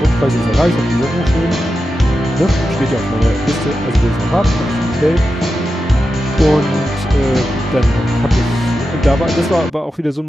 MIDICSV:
0, 0, Header, 1, 6, 480
1, 0, Start_track
1, 0, Tempo, 485437
1, 47, Time_signature, 4, 2, 24, 8
1, 9593, End_track
2, 0, Start_track
2, 0, Title_t, "Tonewheel organ"
2, 0, Program_c, 0, 16
2, 38, Note_on_c, 0, 53, 50
2, 43, Note_on_c, 0, 58, 48
2, 58, Note_on_c, 0, 62, 56
2, 368, Note_on_c, 0, 74, 97
2, 525, Note_off_c, 0, 74, 0
2, 543, Note_on_c, 0, 73, 76
2, 689, Note_on_c, 0, 72, 85
2, 693, Note_off_c, 0, 73, 0
2, 846, Note_off_c, 0, 72, 0
2, 854, Note_on_c, 0, 74, 85
2, 969, Note_off_c, 0, 53, 0
2, 971, Note_off_c, 0, 58, 0
2, 979, Note_off_c, 0, 62, 0
2, 1006, Note_on_c, 0, 57, 51
2, 1007, Note_on_c, 0, 53, 54
2, 1007, Note_on_c, 0, 60, 59
2, 1009, Note_off_c, 0, 74, 0
2, 1015, Note_on_c, 0, 72, 84
2, 1170, Note_off_c, 0, 72, 0
2, 1193, Note_on_c, 0, 67, 78
2, 1337, Note_on_c, 0, 65, 85
2, 1340, Note_off_c, 0, 67, 0
2, 1492, Note_off_c, 0, 65, 0
2, 1514, Note_on_c, 0, 67, 87
2, 1661, Note_off_c, 0, 67, 0
2, 1662, Note_on_c, 0, 65, 82
2, 1697, Note_off_c, 0, 53, 0
2, 1697, Note_off_c, 0, 57, 0
2, 1697, Note_off_c, 0, 60, 0
2, 1791, Note_on_c, 0, 62, 85
2, 1815, Note_off_c, 0, 65, 0
2, 1960, Note_off_c, 0, 62, 0
2, 1962, Note_on_c, 0, 52, 53
2, 1971, Note_on_c, 0, 60, 89
2, 1986, Note_on_c, 0, 55, 46
2, 2086, Note_on_c, 0, 59, 59
2, 2120, Note_off_c, 0, 59, 0
2, 2123, Note_off_c, 0, 60, 0
2, 2135, Note_on_c, 0, 60, 92
2, 2894, Note_off_c, 0, 52, 0
2, 2906, Note_off_c, 0, 55, 0
2, 2915, Note_off_c, 0, 60, 0
2, 2930, Note_on_c, 0, 55, 54
2, 2936, Note_on_c, 0, 59, 47
2, 2942, Note_on_c, 0, 62, 59
2, 3858, Note_off_c, 0, 55, 0
2, 3862, Note_off_c, 0, 59, 0
2, 3865, Note_off_c, 0, 62, 0
2, 3906, Note_on_c, 0, 53, 56
2, 3908, Note_on_c, 0, 58, 45
2, 3920, Note_on_c, 0, 62, 57
2, 4225, Note_off_c, 0, 53, 0
2, 4226, Note_off_c, 0, 58, 0
2, 4232, Note_off_c, 0, 62, 0
2, 4881, Note_on_c, 0, 53, 54
2, 4888, Note_on_c, 0, 57, 50
2, 4891, Note_on_c, 0, 60, 63
2, 5193, Note_off_c, 0, 53, 0
2, 5197, Note_off_c, 0, 57, 0
2, 5198, Note_off_c, 0, 60, 0
2, 5847, Note_on_c, 0, 52, 56
2, 5853, Note_on_c, 0, 55, 48
2, 5860, Note_on_c, 0, 60, 58
2, 6158, Note_on_c, 0, 74, 90
2, 6306, Note_off_c, 0, 74, 0
2, 6331, Note_on_c, 0, 72, 81
2, 6473, Note_off_c, 0, 72, 0
2, 6485, Note_on_c, 0, 72, 80
2, 6630, Note_off_c, 0, 72, 0
2, 6632, Note_on_c, 0, 74, 94
2, 6755, Note_off_c, 0, 52, 0
2, 6758, Note_off_c, 0, 55, 0
2, 6762, Note_off_c, 0, 60, 0
2, 6782, Note_on_c, 0, 55, 53
2, 6783, Note_off_c, 0, 74, 0
2, 6793, Note_on_c, 0, 62, 60
2, 6806, Note_on_c, 0, 59, 50
2, 6810, Note_on_c, 0, 74, 84
2, 6952, Note_off_c, 0, 74, 0
2, 6955, Note_on_c, 0, 67, 79
2, 7101, Note_off_c, 0, 55, 0
2, 7104, Note_off_c, 0, 67, 0
2, 7107, Note_off_c, 0, 62, 0
2, 7114, Note_off_c, 0, 59, 0
2, 7121, Note_on_c, 0, 65, 84
2, 7267, Note_off_c, 0, 65, 0
2, 7285, Note_on_c, 0, 67, 86
2, 7429, Note_off_c, 0, 67, 0
2, 7435, Note_on_c, 0, 65, 81
2, 7583, Note_off_c, 0, 65, 0
2, 7613, Note_on_c, 0, 62, 94
2, 7752, Note_off_c, 0, 62, 0
2, 7760, Note_on_c, 0, 58, 49
2, 7767, Note_on_c, 0, 53, 55
2, 7774, Note_on_c, 0, 62, 60
2, 7775, Note_on_c, 0, 60, 93
2, 7880, Note_on_c, 0, 57, 74
2, 7907, Note_off_c, 0, 57, 0
2, 7913, Note_off_c, 0, 58, 0
2, 7913, Note_off_c, 0, 60, 0
2, 7925, Note_on_c, 0, 58, 100
2, 8073, Note_off_c, 0, 53, 0
2, 8076, Note_off_c, 0, 62, 0
2, 8685, Note_off_c, 0, 58, 0
2, 8708, Note_on_c, 0, 60, 64
2, 8714, Note_on_c, 0, 53, 57
2, 8717, Note_on_c, 0, 57, 49
2, 9382, Note_off_c, 0, 60, 0
2, 9385, Note_off_c, 0, 53, 0
2, 9387, Note_off_c, 0, 57, 0
2, 9593, End_track
3, 0, Start_track
3, 0, Title_t, "Overdriven electric guitar"
3, 0, Program_c, 1, 29
3, 30, Note_on_c, 1, 46, 81
3, 40, Note_on_c, 1, 50, 87
3, 45, Note_on_c, 1, 58, 96
3, 50, Note_on_c, 1, 62, 90
3, 54, Note_on_c, 1, 65, 93
3, 735, Note_off_c, 1, 65, 0
3, 746, Note_off_c, 1, 62, 0
3, 747, Note_off_c, 1, 58, 0
3, 747, Note_on_c, 1, 65, 82
3, 749, Note_off_c, 1, 46, 0
3, 753, Note_off_c, 1, 50, 0
3, 758, Note_on_c, 1, 62, 73
3, 759, Note_on_c, 1, 58, 65
3, 771, Note_on_c, 1, 50, 61
3, 777, Note_on_c, 1, 46, 65
3, 983, Note_on_c, 1, 41, 87
3, 986, Note_off_c, 1, 65, 0
3, 987, Note_off_c, 1, 46, 0
3, 991, Note_on_c, 1, 48, 82
3, 992, Note_off_c, 1, 50, 0
3, 992, Note_off_c, 1, 58, 0
3, 992, Note_off_c, 1, 62, 0
3, 996, Note_on_c, 1, 53, 91
3, 996, Note_on_c, 1, 57, 91
3, 1002, Note_on_c, 1, 60, 94
3, 1007, Note_on_c, 1, 65, 93
3, 1695, Note_off_c, 1, 65, 0
3, 1700, Note_off_c, 1, 60, 0
3, 1705, Note_off_c, 1, 57, 0
3, 1707, Note_off_c, 1, 41, 0
3, 1707, Note_on_c, 1, 65, 77
3, 1710, Note_off_c, 1, 53, 0
3, 1711, Note_off_c, 1, 48, 0
3, 1711, Note_on_c, 1, 60, 78
3, 1717, Note_on_c, 1, 57, 80
3, 1722, Note_on_c, 1, 48, 69
3, 1722, Note_on_c, 1, 53, 69
3, 1729, Note_on_c, 1, 41, 66
3, 1947, Note_off_c, 1, 48, 0
3, 1949, Note_off_c, 1, 65, 0
3, 1951, Note_off_c, 1, 60, 0
3, 1954, Note_off_c, 1, 57, 0
3, 1956, Note_off_c, 1, 53, 0
3, 1959, Note_on_c, 1, 48, 89
3, 1960, Note_off_c, 1, 41, 0
3, 1965, Note_on_c, 1, 52, 90
3, 1969, Note_on_c, 1, 55, 91
3, 1975, Note_on_c, 1, 60, 95
3, 1976, Note_on_c, 1, 64, 96
3, 2665, Note_off_c, 1, 64, 0
3, 2676, Note_off_c, 1, 60, 0
3, 2677, Note_off_c, 1, 48, 0
3, 2677, Note_on_c, 1, 64, 75
3, 2680, Note_off_c, 1, 52, 0
3, 2682, Note_off_c, 1, 55, 0
3, 2688, Note_on_c, 1, 60, 79
3, 2692, Note_on_c, 1, 55, 68
3, 2700, Note_on_c, 1, 52, 72
3, 2706, Note_on_c, 1, 48, 61
3, 2913, Note_on_c, 1, 43, 82
3, 2914, Note_off_c, 1, 55, 0
3, 2915, Note_off_c, 1, 64, 0
3, 2916, Note_off_c, 1, 48, 0
3, 2920, Note_on_c, 1, 50, 84
3, 2921, Note_off_c, 1, 60, 0
3, 2922, Note_off_c, 1, 52, 0
3, 2926, Note_on_c, 1, 55, 82
3, 2927, Note_on_c, 1, 59, 93
3, 2933, Note_on_c, 1, 62, 90
3, 2936, Note_on_c, 1, 67, 97
3, 3635, Note_off_c, 1, 43, 0
3, 3635, Note_off_c, 1, 67, 0
3, 3638, Note_off_c, 1, 50, 0
3, 3640, Note_off_c, 1, 62, 0
3, 3642, Note_off_c, 1, 55, 0
3, 3642, Note_off_c, 1, 59, 0
3, 3646, Note_on_c, 1, 67, 76
3, 3651, Note_on_c, 1, 62, 81
3, 3660, Note_on_c, 1, 59, 67
3, 3661, Note_on_c, 1, 55, 68
3, 3663, Note_on_c, 1, 50, 70
3, 3670, Note_on_c, 1, 43, 67
3, 3881, Note_off_c, 1, 67, 0
3, 3882, Note_off_c, 1, 50, 0
3, 3884, Note_off_c, 1, 62, 0
3, 3888, Note_off_c, 1, 55, 0
3, 3888, Note_off_c, 1, 59, 0
3, 3890, Note_on_c, 1, 46, 93
3, 3893, Note_off_c, 1, 43, 0
3, 3894, Note_on_c, 1, 50, 90
3, 3901, Note_on_c, 1, 58, 98
3, 3907, Note_on_c, 1, 62, 89
3, 3910, Note_on_c, 1, 65, 104
3, 4604, Note_off_c, 1, 46, 0
3, 4606, Note_off_c, 1, 50, 0
3, 4609, Note_off_c, 1, 58, 0
3, 4612, Note_off_c, 1, 62, 0
3, 4613, Note_off_c, 1, 65, 0
3, 4626, Note_on_c, 1, 65, 76
3, 4633, Note_on_c, 1, 62, 71
3, 4636, Note_on_c, 1, 58, 66
3, 4642, Note_on_c, 1, 50, 65
3, 4646, Note_on_c, 1, 46, 62
3, 4851, Note_off_c, 1, 65, 0
3, 4854, Note_off_c, 1, 46, 0
3, 4855, Note_off_c, 1, 62, 0
3, 4856, Note_on_c, 1, 41, 89
3, 4857, Note_off_c, 1, 58, 0
3, 4858, Note_on_c, 1, 48, 89
3, 4860, Note_off_c, 1, 50, 0
3, 4869, Note_on_c, 1, 53, 90
3, 4871, Note_on_c, 1, 57, 92
3, 4875, Note_on_c, 1, 60, 91
3, 4876, Note_on_c, 1, 65, 95
3, 5566, Note_off_c, 1, 41, 0
3, 5567, Note_off_c, 1, 48, 0
3, 5573, Note_off_c, 1, 53, 0
3, 5574, Note_off_c, 1, 57, 0
3, 5576, Note_off_c, 1, 60, 0
3, 5576, Note_off_c, 1, 65, 0
3, 5590, Note_on_c, 1, 65, 80
3, 5591, Note_on_c, 1, 60, 74
3, 5600, Note_on_c, 1, 57, 72
3, 5601, Note_on_c, 1, 53, 75
3, 5607, Note_on_c, 1, 41, 65
3, 5608, Note_on_c, 1, 48, 70
3, 5813, Note_off_c, 1, 65, 0
3, 5814, Note_off_c, 1, 60, 0
3, 5816, Note_off_c, 1, 48, 0
3, 5818, Note_off_c, 1, 57, 0
3, 5819, Note_off_c, 1, 53, 0
3, 5821, Note_off_c, 1, 41, 0
3, 5828, Note_on_c, 1, 48, 83
3, 5836, Note_on_c, 1, 52, 90
3, 5839, Note_on_c, 1, 55, 88
3, 5847, Note_on_c, 1, 60, 99
3, 5849, Note_on_c, 1, 64, 104
3, 6531, Note_off_c, 1, 48, 0
3, 6531, Note_off_c, 1, 64, 0
3, 6535, Note_off_c, 1, 52, 0
3, 6537, Note_off_c, 1, 55, 0
3, 6541, Note_off_c, 1, 60, 0
3, 6543, Note_on_c, 1, 64, 77
3, 6551, Note_on_c, 1, 60, 68
3, 6559, Note_on_c, 1, 55, 69
3, 6566, Note_on_c, 1, 52, 64
3, 6567, Note_on_c, 1, 48, 66
3, 6769, Note_off_c, 1, 64, 0
3, 6771, Note_on_c, 1, 43, 85
3, 6773, Note_off_c, 1, 55, 0
3, 6773, Note_off_c, 1, 60, 0
3, 6775, Note_off_c, 1, 48, 0
3, 6779, Note_on_c, 1, 50, 88
3, 6780, Note_off_c, 1, 52, 0
3, 6785, Note_on_c, 1, 55, 84
3, 6787, Note_on_c, 1, 59, 95
3, 6788, Note_on_c, 1, 62, 90
3, 6794, Note_on_c, 1, 67, 99
3, 7481, Note_off_c, 1, 43, 0
3, 7483, Note_off_c, 1, 67, 0
3, 7485, Note_off_c, 1, 50, 0
3, 7488, Note_off_c, 1, 55, 0
3, 7489, Note_off_c, 1, 59, 0
3, 7489, Note_off_c, 1, 62, 0
3, 7495, Note_on_c, 1, 67, 81
3, 7502, Note_on_c, 1, 59, 80
3, 7504, Note_on_c, 1, 62, 79
3, 7512, Note_on_c, 1, 50, 69
3, 7512, Note_on_c, 1, 55, 74
3, 7519, Note_on_c, 1, 43, 63
3, 7723, Note_off_c, 1, 50, 0
3, 7723, Note_off_c, 1, 67, 0
3, 7727, Note_off_c, 1, 59, 0
3, 7727, Note_off_c, 1, 62, 0
3, 7728, Note_on_c, 1, 46, 98
3, 7731, Note_off_c, 1, 55, 0
3, 7735, Note_off_c, 1, 43, 0
3, 7735, Note_on_c, 1, 50, 92
3, 7741, Note_on_c, 1, 62, 98
3, 7742, Note_on_c, 1, 58, 94
3, 7748, Note_on_c, 1, 65, 98
3, 8420, Note_off_c, 1, 65, 0
3, 8425, Note_off_c, 1, 62, 0
3, 8431, Note_off_c, 1, 58, 0
3, 8432, Note_on_c, 1, 65, 76
3, 8437, Note_off_c, 1, 46, 0
3, 8437, Note_on_c, 1, 62, 83
3, 8438, Note_off_c, 1, 50, 0
3, 8443, Note_on_c, 1, 58, 78
3, 8450, Note_on_c, 1, 50, 71
3, 8456, Note_on_c, 1, 46, 67
3, 8669, Note_off_c, 1, 65, 0
3, 8672, Note_off_c, 1, 62, 0
3, 8675, Note_off_c, 1, 58, 0
3, 8678, Note_off_c, 1, 46, 0
3, 8678, Note_off_c, 1, 50, 0
3, 8678, Note_on_c, 1, 41, 89
3, 8682, Note_on_c, 1, 48, 94
3, 8689, Note_on_c, 1, 53, 92
3, 8690, Note_on_c, 1, 57, 84
3, 8696, Note_on_c, 1, 60, 88
3, 8699, Note_on_c, 1, 65, 86
3, 9373, Note_off_c, 1, 65, 0
3, 9376, Note_off_c, 1, 60, 0
3, 9381, Note_off_c, 1, 57, 0
3, 9383, Note_off_c, 1, 53, 0
3, 9385, Note_on_c, 1, 65, 91
3, 9387, Note_on_c, 1, 60, 80
3, 9388, Note_off_c, 1, 41, 0
3, 9390, Note_off_c, 1, 48, 0
3, 9393, Note_on_c, 1, 57, 80
3, 9395, Note_on_c, 1, 53, 74
3, 9402, Note_on_c, 1, 48, 69
3, 9406, Note_on_c, 1, 41, 68
3, 9593, Note_off_c, 1, 41, 0
3, 9593, Note_off_c, 1, 48, 0
3, 9593, Note_off_c, 1, 53, 0
3, 9593, Note_off_c, 1, 57, 0
3, 9593, Note_off_c, 1, 60, 0
3, 9593, Note_off_c, 1, 65, 0
3, 9593, End_track
4, 0, Start_track
4, 0, Title_t, "Overdriven electric guitar"
4, 0, Program_c, 2, 29
4, 287, Note_on_c, 2, 46, 67
4, 526, Note_on_c, 2, 53, 69
4, 1011, Note_off_c, 2, 53, 0
4, 1012, Note_off_c, 2, 46, 0
4, 1239, Note_on_c, 2, 57, 64
4, 1486, Note_on_c, 2, 53, 68
4, 1970, Note_off_c, 2, 57, 0
4, 1973, Note_off_c, 2, 53, 0
4, 2209, Note_on_c, 2, 48, 63
4, 2447, Note_on_c, 2, 55, 77
4, 2935, Note_off_c, 2, 55, 0
4, 2937, Note_off_c, 2, 48, 0
4, 3180, Note_on_c, 2, 59, 63
4, 3424, Note_on_c, 2, 55, 68
4, 3903, Note_off_c, 2, 59, 0
4, 3904, Note_off_c, 2, 55, 0
4, 4151, Note_on_c, 2, 46, 66
4, 4388, Note_on_c, 2, 53, 71
4, 4867, Note_off_c, 2, 53, 0
4, 4869, Note_off_c, 2, 46, 0
4, 5105, Note_on_c, 2, 57, 66
4, 5346, Note_on_c, 2, 53, 66
4, 5825, Note_off_c, 2, 53, 0
4, 5825, Note_off_c, 2, 57, 0
4, 6068, Note_on_c, 2, 48, 62
4, 6302, Note_on_c, 2, 55, 74
4, 6782, Note_off_c, 2, 55, 0
4, 6785, Note_off_c, 2, 48, 0
4, 7021, Note_on_c, 2, 59, 63
4, 7261, Note_on_c, 2, 55, 73
4, 7740, Note_off_c, 2, 55, 0
4, 7740, Note_off_c, 2, 59, 0
4, 7977, Note_on_c, 2, 46, 64
4, 8211, Note_on_c, 2, 53, 70
4, 8692, Note_off_c, 2, 53, 0
4, 8695, Note_off_c, 2, 46, 0
4, 8926, Note_on_c, 2, 57, 68
4, 9156, Note_on_c, 2, 53, 71
4, 9593, Note_off_c, 2, 53, 0
4, 9593, Note_off_c, 2, 57, 0
4, 9593, End_track
5, 0, Start_track
5, 0, Title_t, "Picked electric bass"
5, 0, Program_c, 3, 34
5, 47, Note_on_c, 3, 34, 91
5, 448, Note_off_c, 3, 34, 0
5, 531, Note_on_c, 3, 34, 94
5, 932, Note_off_c, 3, 34, 0
5, 1011, Note_on_c, 3, 29, 86
5, 1212, Note_off_c, 3, 29, 0
5, 1256, Note_on_c, 3, 41, 91
5, 1978, Note_on_c, 3, 36, 97
5, 1993, Note_off_c, 3, 41, 0
5, 2378, Note_off_c, 3, 36, 0
5, 2459, Note_on_c, 3, 33, 88
5, 2859, Note_off_c, 3, 33, 0
5, 2941, Note_on_c, 3, 31, 98
5, 3141, Note_off_c, 3, 31, 0
5, 3183, Note_on_c, 3, 31, 76
5, 3782, Note_off_c, 3, 31, 0
5, 3911, Note_on_c, 3, 34, 90
5, 4307, Note_off_c, 3, 34, 0
5, 4393, Note_on_c, 3, 34, 88
5, 4788, Note_off_c, 3, 34, 0
5, 4867, Note_on_c, 3, 29, 91
5, 5066, Note_off_c, 3, 29, 0
5, 5111, Note_on_c, 3, 41, 86
5, 5831, Note_on_c, 3, 36, 95
5, 5846, Note_off_c, 3, 41, 0
5, 6227, Note_off_c, 3, 36, 0
5, 6304, Note_on_c, 3, 43, 89
5, 6702, Note_off_c, 3, 43, 0
5, 6787, Note_on_c, 3, 31, 98
5, 6984, Note_off_c, 3, 31, 0
5, 7026, Note_on_c, 3, 31, 81
5, 7620, Note_off_c, 3, 31, 0
5, 7743, Note_on_c, 3, 34, 96
5, 8139, Note_off_c, 3, 34, 0
5, 8216, Note_on_c, 3, 34, 95
5, 8614, Note_off_c, 3, 34, 0
5, 8684, Note_on_c, 3, 29, 93
5, 8887, Note_off_c, 3, 29, 0
5, 8930, Note_on_c, 3, 41, 88
5, 9593, Note_off_c, 3, 41, 0
5, 9593, End_track
6, 0, Start_track
6, 0, Title_t, "Drums"
6, 46, Note_on_c, 9, 42, 69
6, 47, Note_on_c, 9, 36, 101
6, 145, Note_off_c, 9, 42, 0
6, 146, Note_off_c, 9, 36, 0
6, 291, Note_on_c, 9, 42, 67
6, 390, Note_off_c, 9, 42, 0
6, 530, Note_on_c, 9, 36, 83
6, 535, Note_on_c, 9, 42, 65
6, 540, Note_on_c, 9, 38, 101
6, 629, Note_off_c, 9, 36, 0
6, 634, Note_off_c, 9, 42, 0
6, 639, Note_off_c, 9, 38, 0
6, 776, Note_on_c, 9, 42, 74
6, 875, Note_off_c, 9, 42, 0
6, 890, Note_on_c, 9, 42, 68
6, 989, Note_off_c, 9, 42, 0
6, 1015, Note_on_c, 9, 42, 70
6, 1114, Note_off_c, 9, 42, 0
6, 1253, Note_on_c, 9, 42, 71
6, 1254, Note_on_c, 9, 36, 78
6, 1352, Note_off_c, 9, 36, 0
6, 1352, Note_off_c, 9, 42, 0
6, 1494, Note_on_c, 9, 42, 68
6, 1499, Note_on_c, 9, 38, 98
6, 1593, Note_off_c, 9, 42, 0
6, 1598, Note_off_c, 9, 38, 0
6, 1738, Note_on_c, 9, 42, 70
6, 1837, Note_off_c, 9, 42, 0
6, 1978, Note_on_c, 9, 36, 106
6, 1980, Note_on_c, 9, 42, 68
6, 2076, Note_off_c, 9, 36, 0
6, 2079, Note_off_c, 9, 42, 0
6, 2220, Note_on_c, 9, 42, 71
6, 2319, Note_off_c, 9, 42, 0
6, 2338, Note_on_c, 9, 42, 69
6, 2437, Note_off_c, 9, 42, 0
6, 2457, Note_on_c, 9, 42, 68
6, 2458, Note_on_c, 9, 36, 81
6, 2462, Note_on_c, 9, 38, 98
6, 2556, Note_off_c, 9, 42, 0
6, 2557, Note_off_c, 9, 36, 0
6, 2561, Note_off_c, 9, 38, 0
6, 2702, Note_on_c, 9, 42, 68
6, 2801, Note_off_c, 9, 42, 0
6, 2828, Note_on_c, 9, 42, 65
6, 2927, Note_off_c, 9, 42, 0
6, 2944, Note_on_c, 9, 42, 63
6, 3043, Note_off_c, 9, 42, 0
6, 3184, Note_on_c, 9, 36, 83
6, 3186, Note_on_c, 9, 42, 65
6, 3283, Note_off_c, 9, 36, 0
6, 3285, Note_off_c, 9, 42, 0
6, 3308, Note_on_c, 9, 42, 62
6, 3407, Note_off_c, 9, 42, 0
6, 3430, Note_on_c, 9, 42, 58
6, 3435, Note_on_c, 9, 38, 105
6, 3529, Note_off_c, 9, 42, 0
6, 3533, Note_off_c, 9, 38, 0
6, 3671, Note_on_c, 9, 42, 65
6, 3770, Note_off_c, 9, 42, 0
6, 3904, Note_on_c, 9, 42, 69
6, 3907, Note_on_c, 9, 36, 110
6, 4003, Note_off_c, 9, 42, 0
6, 4006, Note_off_c, 9, 36, 0
6, 4148, Note_on_c, 9, 42, 66
6, 4247, Note_off_c, 9, 42, 0
6, 4393, Note_on_c, 9, 36, 81
6, 4402, Note_on_c, 9, 42, 65
6, 4407, Note_on_c, 9, 38, 99
6, 4492, Note_off_c, 9, 36, 0
6, 4501, Note_off_c, 9, 42, 0
6, 4506, Note_off_c, 9, 38, 0
6, 4640, Note_on_c, 9, 42, 68
6, 4739, Note_off_c, 9, 42, 0
6, 4763, Note_on_c, 9, 42, 64
6, 4862, Note_off_c, 9, 42, 0
6, 4884, Note_on_c, 9, 42, 69
6, 4983, Note_off_c, 9, 42, 0
6, 5113, Note_on_c, 9, 36, 81
6, 5115, Note_on_c, 9, 42, 71
6, 5212, Note_off_c, 9, 36, 0
6, 5214, Note_off_c, 9, 42, 0
6, 5351, Note_on_c, 9, 42, 66
6, 5356, Note_on_c, 9, 38, 101
6, 5450, Note_off_c, 9, 42, 0
6, 5455, Note_off_c, 9, 38, 0
6, 5593, Note_on_c, 9, 42, 75
6, 5598, Note_on_c, 9, 38, 31
6, 5692, Note_off_c, 9, 42, 0
6, 5697, Note_off_c, 9, 38, 0
6, 5830, Note_on_c, 9, 36, 111
6, 5832, Note_on_c, 9, 42, 74
6, 5929, Note_off_c, 9, 36, 0
6, 5931, Note_off_c, 9, 42, 0
6, 6069, Note_on_c, 9, 42, 73
6, 6168, Note_off_c, 9, 42, 0
6, 6188, Note_on_c, 9, 42, 71
6, 6287, Note_off_c, 9, 42, 0
6, 6310, Note_on_c, 9, 36, 84
6, 6315, Note_on_c, 9, 42, 73
6, 6320, Note_on_c, 9, 38, 102
6, 6409, Note_off_c, 9, 36, 0
6, 6414, Note_off_c, 9, 42, 0
6, 6419, Note_off_c, 9, 38, 0
6, 6549, Note_on_c, 9, 42, 72
6, 6648, Note_off_c, 9, 42, 0
6, 6665, Note_on_c, 9, 42, 69
6, 6764, Note_off_c, 9, 42, 0
6, 6784, Note_on_c, 9, 42, 68
6, 6883, Note_off_c, 9, 42, 0
6, 7026, Note_on_c, 9, 36, 84
6, 7030, Note_on_c, 9, 42, 69
6, 7125, Note_off_c, 9, 36, 0
6, 7129, Note_off_c, 9, 42, 0
6, 7146, Note_on_c, 9, 42, 67
6, 7245, Note_off_c, 9, 42, 0
6, 7265, Note_on_c, 9, 42, 60
6, 7270, Note_on_c, 9, 38, 101
6, 7363, Note_off_c, 9, 42, 0
6, 7368, Note_off_c, 9, 38, 0
6, 7506, Note_on_c, 9, 42, 65
6, 7605, Note_off_c, 9, 42, 0
6, 7740, Note_on_c, 9, 42, 66
6, 7741, Note_on_c, 9, 36, 113
6, 7838, Note_off_c, 9, 42, 0
6, 7840, Note_off_c, 9, 36, 0
6, 7983, Note_on_c, 9, 42, 69
6, 8082, Note_off_c, 9, 42, 0
6, 8213, Note_on_c, 9, 42, 63
6, 8217, Note_on_c, 9, 36, 85
6, 8218, Note_on_c, 9, 38, 99
6, 8312, Note_off_c, 9, 42, 0
6, 8316, Note_off_c, 9, 36, 0
6, 8317, Note_off_c, 9, 38, 0
6, 8455, Note_on_c, 9, 42, 64
6, 8554, Note_off_c, 9, 42, 0
6, 8575, Note_on_c, 9, 42, 71
6, 8674, Note_off_c, 9, 42, 0
6, 8695, Note_on_c, 9, 42, 66
6, 8794, Note_off_c, 9, 42, 0
6, 8931, Note_on_c, 9, 42, 68
6, 8933, Note_on_c, 9, 36, 88
6, 9030, Note_off_c, 9, 42, 0
6, 9032, Note_off_c, 9, 36, 0
6, 9172, Note_on_c, 9, 42, 63
6, 9177, Note_on_c, 9, 38, 105
6, 9271, Note_off_c, 9, 42, 0
6, 9276, Note_off_c, 9, 38, 0
6, 9415, Note_on_c, 9, 42, 70
6, 9420, Note_on_c, 9, 38, 33
6, 9514, Note_off_c, 9, 42, 0
6, 9519, Note_off_c, 9, 38, 0
6, 9593, End_track
0, 0, End_of_file